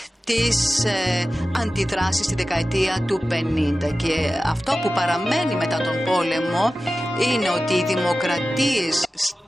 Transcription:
0.36 fretless electric bass A#1, tonewheel organ C#4 D#4 G#4 C5
0.79 fretless electric bass A#2
0.92 muted fretless electric bass stroke
1.06 fretless electric bass A#2
1.33 fretless electric bass F2
1.74 fretless electric bass A#1
2.01 fretless electric bass F2
2.15 muted fretless electric bass stroke
2.28 fretless electric bass A#1
2.55 fretless electric bass A#1
2.96 fretless electric bass A#2
3.09 muted fretless electric bass stroke
3.23 fretless electric bass A#2
3.35 tonewheel organ G#5
3.50 fretless electric bass F2
3.63 tonewheel organ G5
3.90 fretless electric bass A#1, tonewheel organ F5
4.17 fretless electric bass F2, tonewheel organ D#5
4.31 muted fretless electric bass stroke
4.44 fretless electric bass A#1, tonewheel organ C#5
4.70 tonewheel organ A#2 C#4 D#4 G#4 C5, overdriven electric guitar F4, lead electric guitar F5
4.86 clean electric guitar F4
5.13 clean electric guitar G4
5.24 tonewheel organ A#2 C#4 D#4 G#4 A#4, overdriven electric guitar D#4, lead electric guitar D#5
5.53 clean electric guitar F4
5.80 overdriven electric guitar C4, clean electric guitar F4, lead electric guitar C5
6.07 overdriven electric guitar C#4, clean electric guitar D#4, lead electric guitar C#5
6.20 overdriven electric guitar C4, lead electric guitar C5
6.34 clean electric guitar D#4
6.47 tonewheel organ A#2 C#4 D#4 G#4 D#5
6.75 tonewheel organ A#2 C#4 D#4 G#4 C5, clean electric guitar F4
6.87 overdriven electric guitar F4, lead electric guitar F5
7.03 clean electric guitar F4
7.31 clean electric guitar G4
7.42 overdriven electric guitar D#4, lead electric guitar D#5
7.55 tonewheel organ A#2 C#4 D#4 G#4 A#4
7.71 clean electric guitar F4
7.97 overdriven electric guitar C4, clean electric guitar F4, lead electric guitar C5
8.25 overdriven electric guitar C#4, clean electric guitar D#4, lead electric guitar C#5
8.36 tonewheel organ A#2 C#3 D#4 G#4 C5, lead electric guitar C5
8.40 overdriven electric guitar C4
8.52 clean electric guitar D#4
8.77 tonewheel organ F3 D#4 G4 G#4 C5
8.93 clean electric guitar F4

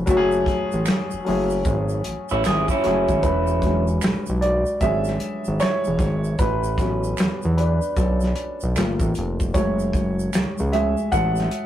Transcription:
Already playing: upright piano F#3 A3 C#4 E4 G#4 B4
0.06 analog synth bass F#1, upright piano F#3 A3 C#4 E4, kick, closed hi-hat, shaker
0.10 upright piano F#4
0.17 upright piano G#4
0.32 shaker
0.46 kick, snare, closed hi-hat
0.72 analog synth bass A1, shaker
0.86 finger snap, snare, closed hi-hat, shaker
0.88 finger snap
1.11 analog synth bass F#1, shaker
1.24 analog synth bass F#1, upright piano F#3 A3 C#4 E4, open hi-hat
1.29 upright piano G#4
1.50 shaker
1.65 analog synth bass G#1, kick, closed hi-hat, shaker
1.89 shaker
2.04 analog synth bass A1, closed hi-hat
2.29 analog synth bass A1, clean electric guitar C#4 E4, shaker
2.44 clean electric guitar G#4, finger snap, snare, closed hi-hat, shaker
2.47 analog synth bass G#1, clean electric guitar E4, finger snap
2.68 clean electric guitar C#4 E4, kick, shaker
2.82 analog synth bass F#1, upright piano F#3 A3 C#4 E4, snare, closed hi-hat
2.87 upright piano G#4
3.08 analog synth bass G#1, kick, shaker
3.23 analog synth bass E1, upright piano E4 B4, kick, closed hi-hat, shaker
3.47 shaker
3.62 upright piano D3 F#3 G#3 C#4, kick, snare, closed hi-hat, shaker
3.87 shaker
4.01 finger snap, snare, closed hi-hat, shaker
4.04 analog synth bass B1, finger snap
4.26 analog synth bass B1, shaker
4.41 upright piano F#4 D5, closed hi-hat
4.66 shaker
4.81 analog synth bass G#1, upright piano D3 F#3 G#3 C#4 G#4 E5, kick, closed hi-hat, shaker
5.04 snare, shaker
5.20 closed hi-hat
5.45 analog synth bass G#1, shaker
5.60 upright piano E4 C#5, finger snap, snare, closed hi-hat, shaker
5.63 finger snap
5.84 analog synth bass E1, shaker
5.99 analog synth bass G#1, kick, snare, closed hi-hat, shaker
6.24 shaker
6.39 analog synth bass A1, upright piano E4 B4, kick, closed hi-hat, shaker
6.63 shaker
6.78 upright piano F#3 B3 C#4, kick, snare, closed hi-hat, shaker
7.04 shaker
7.17 analog synth bass E2, finger snap, snare, closed hi-hat, shaker
7.20 finger snap
7.42 analog synth bass E2, shaker
7.57 upright piano D4 B4, closed hi-hat
7.82 shaker
7.97 analog synth bass B1, upright piano C#4 A4, kick, closed hi-hat, shaker
8.21 snare, shaker
8.36 closed hi-hat
8.60 analog synth bass B1, shaker
8.76 analog synth bass G1, upright piano A3 A#3 F4, finger snap, snare, closed hi-hat, shaker
8.78 finger snap
9.00 analog synth bass A1, kick, shaker
9.15 analog synth bass F1, closed hi-hat, shaker
9.40 kick, shaker
9.54 analog synth bass F#1, upright piano G#3 A3 E4 C#5, kick, closed hi-hat, shaker
9.79 shaker
9.93 kick, closed hi-hat, shaker
10.19 shaker
10.33 finger snap, snare, closed hi-hat, shaker
10.35 analog synth bass C#2, finger snap
10.58 analog synth bass C#2, shaker
10.72 upright piano G#3 A3 E4 G#4 E5, closed hi-hat
10.97 shaker
11.12 analog synth bass A1, upright piano A4 F#5, kick, closed hi-hat, shaker
11.36 snare, shaker
11.51 closed hi-hat

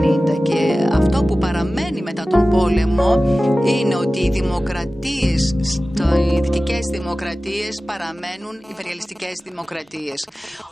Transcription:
Already playing: reed electric piano D#3 F3 G#3 C4 C#4 D#4 A#4 C5
0.52 reed electric piano C4 G#4
0.70 reed electric piano G#3 F4
0.93 fingered electric bass C2, reed electric piano F#3 D#4
2.27 reed electric piano F#4
2.34 fingered electric bass A1, reed electric piano G#3 F4
2.76 fingered electric bass A#1
2.98 reed electric piano F4 C#5
3.16 reed electric piano C#3 G#3 C4
3.39 reed electric piano C4 G#4
3.57 reed electric piano C#4 A#4
4.23 fingered electric bass G#1
5.21 fingered electric bass A#1, reed electric piano D3 G3 C4
5.96 reed electric piano G#3 C#4
6.04 fingered electric bass C#2, reed electric piano D#4 F4
6.12 reed electric piano C5

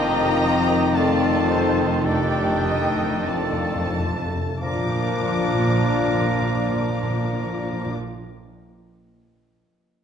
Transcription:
Already playing: double bass section F1, cello section F2, bassoon D#3, french horn section C4 D#4, violin section D4 F4 A#5, clarinet D4, oboe G4, flute section A#4, viola section D#5
0.43 violin section C4
0.95 violin section C4 F4 A5, clarinet C4, oboe F4, flute section A4, viola section D5
1.51 violin section D#4, viola section C5
2.05 timpani F2, french horn section A3, violin section D4 G5, clarinet D4, flute section G4, oboe A4, viola section D5
2.15 timpani F2
2.35 timpani F2
2.45 timpani F2
2.55 timpani F2
2.65 timpani F2, violin section D#4, viola section D#5
2.75 timpani F2
2.86 timpani F2
2.96 timpani F2
3.07 timpani F2
3.18 timpani F2
3.26 timpani F2, violin section C4 F4 A5, flute section A4, viola section D5
3.42 timpani F2
3.53 timpani F2
3.63 timpani F2
3.76 timpani F2
3.88 timpani F2
4.00 timpani F2
4.12 timpani F2
4.24 timpani F2
4.36 timpani F2
4.48 timpani F2
4.61 double bass section A#1, cello section A#2, timpani A#2, bassoon F3, viola section F3 D4, french horn section A#3 F4, clarinet D4, violin section F4 A#4 D6, oboe A#4, flute section D5
4.69 timpani A#2
4.76 timpani A#2
4.82 timpani A#2
4.89 timpani A#2
4.95 timpani A#2
5.02 timpani A#2
5.08 timpani A#2
5.15 timpani A#2
5.22 timpani A#2
5.29 timpani A#2
5.35 timpani A#2
5.42 timpani A#2
5.48 timpani A#2
5.55 timpani A#2
5.61 timpani A#2
5.68 timpani A#2
5.75 timpani A#2
5.81 timpani A#2
5.94 timpani A#2
6.01 timpani A#2
6.08 timpani A#2
6.15 timpani A#2
6.21 timpani A#2
6.28 timpani A#2
6.35 timpani A#2
6.42 timpani A#2
6.48 timpani A#2
6.55 timpani A#2
6.62 timpani A#2
6.69 timpani A#2
6.76 timpani A#2
6.83 timpani A#2
6.90 timpani A#2
6.97 timpani A#2
7.03 timpani A#2
7.10 timpani A#2
7.17 timpani A#2
7.25 timpani A#2
7.31 timpani A#2
7.38 timpani A#2
7.45 timpani A#2
7.52 timpani A#2
7.59 timpani A#2
7.66 timpani A#2
7.72 timpani A#2
7.79 timpani A#2
7.86 timpani A#2

